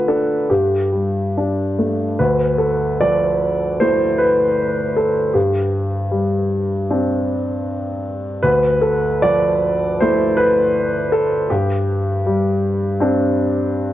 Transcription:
Already playing: D3 A3 F4 A4 B4
0.08 D4 A4
0.50 G2 G4
0.93 G3
1.38 D4
1.79 A3
2.19 D2 B4
2.58 A4
3.01 F3 D5
3.80 A3 E4 C5
4.18 B4
4.96 A4
5.34 G2 G4
6.11 G3
6.91 C4 D4
8.43 D2 B4
8.82 A4
9.22 F3 D5
10.00 A3 E4 C5
10.37 B4
11.12 A4
11.50 G2 G4
12.26 G3
13.00 C4 D4

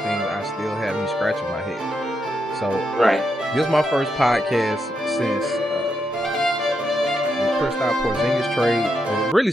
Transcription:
Already playing: A2 D3 A3 F4 F5
0.16 D5 E5
0.22 D5
0.41 A2 D3 A3 F4 A4
0.59 A4
0.76 A4
0.87 A#2 D3 D4 G4 A#4
1.11 D5
1.15 D5
1.32 A#2 D3 D4 G4 C5
1.45 C5
1.58 A#4
1.77 C3 E3 A3 G4 A4
1.91 C5
2.02 A#4
2.07 A#4
2.23 C3 E3 A3 A4
2.27 G4 A4
2.49 C3 E3 A3 G4 A#4
2.69 C3 E3 A3 G4 A4
2.93 C5
3.13 C3 E3 D5
3.18 A3 G4 D5
3.39 C3 E3 A3 G4 E5
3.57 A#2 G5
3.61 D3 D4 G4 G5
3.84 E5
4.03 A#2 D3 D5
4.07 D4 G4 D5
4.30 A#2 D3 D4 G4
4.46 G4
4.50 A2 E3 C4 E4 A4
4.71 D5
4.76 C5
4.92 A2 C5 D5
4.97 E3 C4 E4 D5
5.20 A2 E3 C4 E4 C5
5.41 A2 D3 A3 F4 D5
5.88 A2 D3 A3 F4
6.13 A2 D3 A3 F4 F5
6.22 G5
6.33 A2 D3 A3 F4 F5
6.59 D5
6.68 C5
6.72 C5
6.79 A2 D3 A3 F4 D5
6.83 D5
7.03 A2 D3 A3 F4 F5
7.07 F5
7.14 D5
7.23 G2 E3 C4 E4 D5
7.47 C5
7.52 C5
7.59 A#4
7.70 G2 E3 C4 E4 C5
7.94 C5
8.14 A2 D3 C4 F4 D5
8.40 G5
8.60 A2 D3 C4 F4 F5
8.84 A2 D3 C4 F4 E5
8.95 D5
9.05 A2 E3 C4 E4 C5

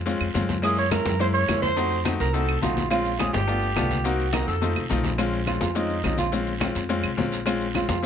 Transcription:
Already playing: F2
0.06 G#3 C4 C#4 F4, high bongo, high conga, long guiro, maracas
0.20 F2, high bongo, high conga, claves, maracas
0.34 F#2 G#3 C4 C#4 F4, high bongo, low bongo, high conga, short guiro, maracas
0.49 high bongo, high conga, short guiro, maracas
0.62 G#3 A#3 C#4 E4 G#4, high bongo, high conga, long guiro, claves, maracas
0.77 C#5, high conga, maracas
0.91 G#3 A#3 C#4 E4 A#4, high bongo, high conga, short guiro, claves, maracas
1.06 F#2, high conga, short guiro, maracas
1.19 G#3 A#3 C#4 E4 C5, high bongo, high conga, long guiro, maracas
1.34 C#5, high conga, maracas
1.48 F2 G#3 A#3 C#4 E4, high bongo, low bongo, high conga, short guiro, claves, maracas
1.62 C5, high conga, short guiro, maracas
1.76 A3 C4 D#4 F#4, high bongo, high conga, long guiro, maracas
1.91 high conga, maracas
2.05 A3 C4 D#4 F#4, high bongo, high conga, short guiro, claves, maracas
2.20 C2 A#4, high bongo, high conga, short guiro, maracas
2.34 A3 C4 D#4 F#4 A4, high bongo, high conga, long guiro, maracas
2.48 high bongo, high conga, claves, maracas
2.62 A#1 A3 C4 D#4 F4 F#4, high bongo, low bongo, high conga, short guiro, maracas
2.77 high bongo, high conga, short guiro, maracas
2.90 G#3 C4 C#4 F4, high bongo, high conga, long guiro, claves, maracas
3.05 high conga, maracas
3.19 G#3 C4 C#4 F4 G#4, high bongo, high conga, short guiro, claves, maracas
3.33 G1 G4, high conga, short guiro, maracas
3.47 A3 B3 D4 F4, high bongo, high conga, long guiro, maracas
3.62 high conga, maracas
3.76 C2 A3 B3 D4 F4, high bongo, low bongo, high conga, short guiro, claves, maracas
3.91 high conga, short guiro, maracas
4.04 A#3 C4 D#4 F#4, high bongo, high conga, long guiro, maracas
4.19 high conga, maracas
4.33 A#3 C4 D#4 F#4 A#4, high bongo, high conga, short guiro, claves, maracas
4.47 F2 A4, high conga, short guiro, maracas
4.61 A3 C4 D#4 F4, low bongo, high conga, long guiro, maracas
4.76 C2, low bongo, high conga, claves, maracas
4.90 A#1 A3 C4 D#4 F4, low bongo, high conga, short guiro, maracas
5.04 low bongo, high conga, short guiro, maracas
5.18 G#3 C4 C#4 F4, high bongo, high conga, long guiro, claves, maracas
5.32 high bongo, high conga, maracas
5.46 G#3 C4 C#4 F4, high bongo, high conga, short guiro, claves, maracas
5.61 F2 F4, high conga, short guiro, maracas
5.75 G#3 C4 C#4 D#4 F4, high bongo, high conga, long guiro, maracas
5.89 high bongo, high conga, maracas
6.04 A#1 G#3 C4 C#4 D#4 F4, high bongo, low bongo, high conga, short guiro, claves, maracas
6.18 F4, high conga, short guiro, maracas
6.32 G#3 C4 C#4 F4, high bongo, high conga, long guiro, maracas
6.47 high bongo, high conga, maracas
6.60 G#3 C4 C#4 F4, high bongo, high conga, short guiro, claves, maracas
6.75 F2, high bongo, high conga, short guiro, maracas
6.89 G#3 C4 C#4 F4, high bongo, high conga, long guiro, maracas
7.04 C2, high bongo, high conga, claves, maracas
7.17 A#1 G#3 C4 C#4 F4, high bongo, low bongo, high conga, short guiro, maracas
7.32 high conga, short guiro, maracas
7.46 G#3 C4 C#4 F4, high bongo, high conga, long guiro, claves, maracas
7.60 high bongo, high conga, maracas
7.74 G#3 C4 C#4 F4, high bongo, high conga, short guiro, claves, maracas
7.89 F2 F4, high bongo, high conga, short guiro, maracas

